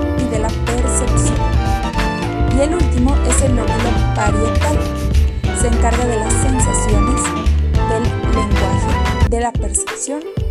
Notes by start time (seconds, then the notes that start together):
Already playing: F2 F3 B3 D4 F4 A4 D5
0.19 E2, kick, ride
0.36 F3 B3 E4 A4, muted upright bass stroke
0.49 B1, kick, hi-hat pedal, ride
0.66 ride
0.77 C2 E3 G3 A#3 D4 E4 A4, kick, ride
0.82 D4 G4 A#4 E5
1.07 A#1 G3 A#3 D4 E4 G4 D5, kick, hi-hat pedal, ride
1.11 A#3
1.25 snare
1.36 A1 A#2 E3 A3 G4 D5 E5 A5, kick, ride
1.53 A#3 E4 G4 A#4 D5 G5, kick, crash
1.64 F1, hi-hat pedal
1.83 E3 G3 A#3 G4 D5 E5 A#5, muted upright bass stroke, ride
1.93 G1 D3 F3 A3 F4 B4 D5 A5, kick, ride
2.12 muted upright bass stroke
2.22 A1 B3 D4 F4 A4 B4 F5, kick, hi-hat pedal, ride
2.40 kick
2.51 E2, kick, ride
2.69 F3 B3 E4 A4
2.79 D2, kick, hi-hat pedal, ride
2.97 ride
3.08 C2 G3 A#3 D4 E4 G4 A#4 E5, kick, ride
3.33 C#5
3.38 G2 G3 A#3 D4 E4 G4 D5, kick, hi-hat pedal, ride
3.58 E3 A#3 D4 A4
3.67 A2 A#2 E3 A3 G4 D5 E5 A5, kick, snare, ride
3.78 G2
3.85 E2 A#3 E4 G4 A#4 D5 G5, snare, ride
3.97 A#2, hi-hat pedal
4.15 D4 F4 G4 A#4 F5, ride
4.26 G2 G3 A#3 D4, kick, ride
4.30 E4 G4 D5
4.44 snare
4.55 E2 G3 A#3 D4 G4 D5, kick, hi-hat pedal, ride
4.59 A#3 E4
4.73 E3 A#3 D4 A4, kick, ride
4.85 C2, kick, ride
5.03 kick
5.14 D2, kick, hi-hat pedal, ride
5.24 C2
5.33 A#1
5.43 C#2 G3 A#3 E4 F#4 A#4 C#5 F#5, kick, snare, ride
5.61 muted upright bass stroke, kick
5.72 C2 E3 G3 A#3 C#4 E4 G4 E5, kick, hi-hat pedal, ride
5.76 C#4 G4 A#4
5.91 ride
6.01 A#1 A3, kick, ride
6.06 F#4 C5 D#5 A5
6.22 A#3 E4 G4 A#4 C#5 G5
6.30 F#1 E3 A#3 C#4 G4, kick, hi-hat pedal, ride
6.49 A3 A5, ride
6.53 F#4 C5 D#5
6.59 G1 D3 F3 B3 B5, kick, ride
6.63 A4 D5 F5
6.88 A1 F3 B3 D4, kick, hi-hat pedal, ride
6.92 B4 F5 A5 D6
7.05 F3 B3 F4 A4, kick, ride
7.17 E2, kick, ride
7.35 snare
7.46 D2, kick, hi-hat pedal, ride
7.74 A2 C3 E3 A3 G4 C5 E5 A5, kick, ride
8.04 G2 C4 E4 G4 A4, kick, hi-hat pedal, ride
8.08 E4 C5 G5
8.23 G3 C4 E4 A4, muted upright bass stroke
8.33 F2 E3 G3 C4 A4 E5 G5 C6, kick, ride
8.50 E3 G3 B3 A4 E5 G5 B5, kick, crash
8.61 G2, hi-hat pedal
8.80 C3 E3 A3 G4 C5 E5 A5
8.91 D2 C3 F#3 B3 A4 E5 F#5 B5, kick, ride
9.09 kick
9.20 E2 C3 F#3 A3 C4 E4 F#4 B4 C5 E5 A5, kick, hi-hat pedal, ride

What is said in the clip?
y de la percepción. Y el último es el lóbulo parietal, se encarga de las sensaciones, del lenguaje, de la percepción,